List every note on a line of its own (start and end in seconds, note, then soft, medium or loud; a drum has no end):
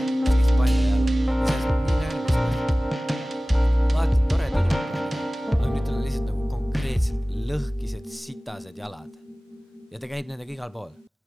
0.00 0.19 C4 medium
0.00 5.55 C4 medium
0.00 0.21 D4 medium
0.00 0.23 A#4 loud
0.08 ride soft
0.23 1.23 C4 medium
0.23 1.25 D4 medium
0.23 ride medium
0.27 1.88 A#1 medium
0.27 1.27 A#4 medium
0.48 ride soft
0.67 open hi-hat medium
0.67 triangle medium
1.07 ride medium
1.28 1.42 C4 medium
1.28 1.43 D4 medium
1.28 1.44 A#4 medium
1.46 2.23 C4 medium
1.46 2.24 D4 medium
1.46 snare loud
1.46 ride medium
1.46 tambourine medium
1.50 2.25 A#4 medium
1.70 kick medium
1.88 2.07 F1 medium
1.88 kick medium
1.88 ride medium
2.10 ride soft
2.25 2.48 A#1 medium
2.25 3.44 C4 medium
2.25 3.46 D4 medium
2.25 kick loud
2.25 ride medium
2.34 3.48 A#4 loud
2.51 snare soft
2.69 kick medium
2.69 ride medium
2.91 snare medium
3.09 snare loud
3.09 ride medium
3.31 ride soft
3.47 4.31 A#1 medium
3.47 4.47 C4 medium
3.47 ride medium
3.51 4.49 D4 medium
3.55 4.51 A#4 medium
3.90 ride medium
4.12 kick medium
4.30 4.50 F1 medium
4.30 kick medium
4.30 ride medium
4.52 4.70 F1 medium
4.52 4.67 C4 medium
4.52 4.68 D4 medium
4.56 4.69 A#4 medium
4.70 5.48 C4 medium
4.70 5.49 D4 medium
4.70 5.49 A#4 medium
4.70 snare loud
4.70 ride medium
4.94 snare soft
5.11 snare soft
5.11 ride medium
5.33 ride soft
5.48 9.21 A3 medium
5.52 7.92 G1 medium
5.52 9.27 A#3 medium
5.52 kick loud
5.59 9.33 G4 medium
6.75 snare medium
6.96 kick medium